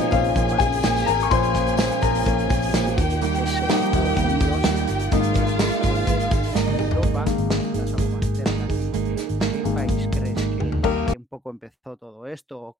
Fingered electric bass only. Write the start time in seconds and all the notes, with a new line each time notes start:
0.12 A#1
0.36 A#1
0.60 A#1
0.84 A#1
1.08 A1
1.32 A#1
2.03 A#1
2.26 A#1
2.50 A#1
2.74 A#1
2.98 D#2
3.94 D#2
4.17 D#2
4.41 D#2
4.65 D#2
4.89 G1
5.12 G#1
5.84 G#1
6.07 G#1
6.32 G#1
6.55 G#1
6.79 G1
7.03 G#1
7.38 G#1
7.74 G#1
7.98 G#1
8.22 G#2
8.46 G#1
8.70 G1
8.94 G#1
9.30 G#1
9.65 G#1
9.89 G#1
10.13 G#2
10.37 G#1
10.61 D2
10.84 D#2
11.08 D#2